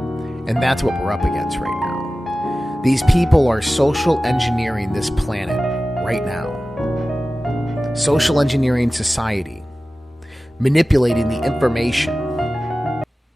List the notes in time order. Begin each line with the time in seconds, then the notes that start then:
Already playing: D#2 A#2 D#3 A#3 D#5 F#5
0.00 F#4
0.56 F2 F5
0.88 G5
1.20 D3 G#3 F4 G#5
1.66 C6
1.82 F3 A#5
2.26 G#5
2.44 D3 G#3 F4
3.02 D#2 F#5
3.66 D#3 A#3 F#4
3.95 G#5
4.25 A#2 F#5
4.90 D#3 A#3 F#4
5.47 B1 D#5
5.59 F5
5.64 D#5
5.97 F5
6.12 G#3 G#4 D#5
6.44 B4
6.77 A#1 D#3 A#3 F#4 C#5
7.09 D#5
7.45 A#1 D3 B3 G#4 F5
7.77 D5
8.11 D#2 D#3 A#3 D#5
8.15 F#4
11.10 D#2 D#5
11.34 F#4
11.42 F5
11.56 D#3
11.76 C#3
11.98 D#3
12.07 D#5
12.19 F#4
12.39 A#2 F5
12.54 G#5
12.61 F#4
12.70 F#5
12.84 D#3 F5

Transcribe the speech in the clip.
And that's what we're up against right now. These people are social engineering this planet right now. Social engineering society, manipulating the information,